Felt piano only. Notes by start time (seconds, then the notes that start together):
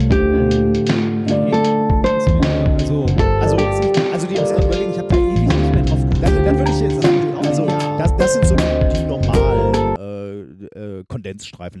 Already playing: A3 F4 G4 C5 C#5
0.10 D3 A3 F4
0.15 C5
0.33 D3 A3 F4
0.38 C5
1.27 D3 A3 F4
1.31 D5
2.40 D3 C4 F#4
2.44 D#5
3.15 G3 F4 A4 A#4
3.19 C5
3.42 G3 F4 A4 A#4
3.46 D5
4.34 G3 F4 A4 A#4
4.38 D5
5.46 D3 C4 E4 F4
5.51 G4
6.25 D3 D4 F4
6.29 C5
6.49 D3 D4 F4
6.54 G4
7.41 D3 D4 F4
7.45 D5
8.54 D3 C4 F#4
8.59 D#5
9.32 G3 F4 A4 A#4
9.37 C5
9.56 G3 A#3 F4 A4
9.61 C5